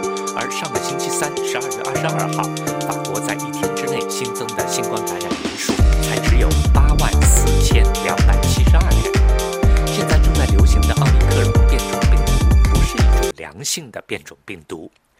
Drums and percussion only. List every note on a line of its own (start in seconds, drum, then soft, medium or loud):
0.03 shaker soft
0.17 closed hi-hat soft
0.17 shaker soft
0.27 shaker medium
0.41 closed hi-hat medium
0.41 shaker soft
0.51 shaker soft
0.65 closed hi-hat medium
0.65 shaker soft
0.75 shaker medium
0.89 closed hi-hat medium
0.89 shaker soft
0.99 shaker soft
1.13 closed hi-hat soft
1.13 shaker soft
1.23 shaker medium
1.37 closed hi-hat medium
1.37 shaker soft
1.47 shaker soft
1.61 shaker soft
1.71 shaker medium
1.85 closed hi-hat medium
1.85 shaker soft
1.95 shaker soft
2.09 closed hi-hat soft
2.09 shaker soft
2.19 shaker medium
2.33 closed hi-hat medium
2.33 shaker soft
2.43 shaker soft
2.57 closed hi-hat soft
2.57 shaker soft
2.67 shaker medium
2.81 closed hi-hat medium
2.81 shaker soft
2.91 shaker soft
3.05 closed hi-hat medium
3.05 shaker soft
3.15 shaker medium
3.29 closed hi-hat medium
3.29 shaker soft
3.39 shaker soft
3.53 shaker soft
3.63 shaker medium
3.77 closed hi-hat medium
3.77 shaker soft
3.87 shaker soft
4.01 closed hi-hat soft
4.01 shaker soft
4.11 shaker medium
4.25 closed hi-hat medium
4.25 shaker soft
4.35 shaker soft
4.49 closed hi-hat medium
4.49 shaker soft
4.59 shaker medium
4.73 closed hi-hat medium
4.73 shaker soft
4.83 shaker soft
4.97 closed hi-hat medium
4.97 shaker soft
5.07 shaker medium
5.21 closed hi-hat medium
5.21 shaker soft
5.31 snare medium
5.45 snare medium
5.69 snare medium
5.79 kick loud
5.79 crash loud
5.79 shaker soft
5.93 finger snap medium
5.93 closed hi-hat soft
5.93 shaker soft
6.03 open hi-hat loud
6.03 shaker medium
6.17 closed hi-hat medium
6.17 shaker soft
6.27 kick loud
6.27 clap loud
6.27 shaker soft
6.41 closed hi-hat medium
6.41 shaker soft
6.51 open hi-hat loud
6.51 shaker medium
6.65 kick medium
6.65 closed hi-hat medium
6.65 shaker soft
6.75 kick loud
6.75 shaker soft
6.89 closed hi-hat medium
6.99 open hi-hat loud
6.99 shaker medium
7.13 closed hi-hat medium
7.13 shaker soft
7.23 kick loud
7.23 clap loud
7.23 shaker soft
7.37 finger snap medium
7.37 shaker soft
7.47 open hi-hat medium
7.47 shaker medium
7.61 closed hi-hat medium
7.61 shaker soft
7.71 kick loud
7.71 shaker soft
7.85 closed hi-hat soft
7.85 shaker soft
7.95 open hi-hat loud
7.95 shaker medium
8.09 closed hi-hat medium
8.09 shaker soft
8.19 kick loud
8.19 clap loud
8.19 shaker soft
8.33 closed hi-hat medium
8.33 shaker soft
8.43 open hi-hat loud
8.43 shaker medium
8.57 kick medium
8.57 closed hi-hat medium
8.57 shaker soft
8.67 kick loud
8.67 shaker soft
8.81 finger snap medium
8.81 kick medium
8.81 closed hi-hat medium
8.81 shaker soft
8.91 open hi-hat loud
8.91 shaker medium
9.05 closed hi-hat medium
9.05 shaker soft
9.15 kick loud
9.15 clap loud
9.15 shaker soft
9.29 closed hi-hat soft
9.29 shaker soft
9.39 open hi-hat loud
9.39 shaker medium
9.53 closed hi-hat medium
9.53 shaker soft
9.63 kick loud
9.63 shaker soft
9.77 finger snap medium
9.77 closed hi-hat soft
9.77 shaker soft
9.87 open hi-hat loud
9.87 shaker medium
10.01 closed hi-hat medium
10.01 shaker soft
10.11 kick loud
10.11 clap loud
10.11 shaker soft
10.25 closed hi-hat medium
10.25 shaker soft
10.35 open hi-hat loud
10.35 shaker medium
10.49 kick medium
10.49 closed hi-hat medium
10.49 shaker soft
10.59 kick loud
10.59 shaker soft
10.73 closed hi-hat medium
10.83 open hi-hat loud
10.83 shaker medium
10.97 closed hi-hat medium
10.97 shaker soft
11.07 kick loud
11.07 clap loud
11.07 shaker soft
11.21 finger snap medium
11.21 shaker soft
11.31 open hi-hat medium
11.31 shaker medium
11.45 closed hi-hat medium
11.45 shaker soft
11.55 kick loud
11.55 shaker soft
11.69 closed hi-hat soft
11.69 shaker soft
11.79 open hi-hat loud
11.79 shaker medium
11.93 closed hi-hat medium
11.93 shaker soft
12.03 kick loud
12.03 clap loud
12.03 shaker soft
12.17 closed hi-hat soft
12.17 shaker soft
12.27 open hi-hat loud
12.27 shaker medium
12.41 kick medium
12.41 closed hi-hat medium
12.41 shaker soft
12.51 kick loud
12.51 shaker soft
12.65 finger snap medium
12.65 kick medium
12.65 closed hi-hat medium
12.65 shaker soft
12.75 open hi-hat loud
12.75 shaker medium
12.89 closed hi-hat medium
12.89 shaker soft
12.99 kick loud
12.99 clap loud
12.99 shaker soft
13.13 closed hi-hat soft
13.13 shaker soft
13.23 open hi-hat loud
13.23 shaker medium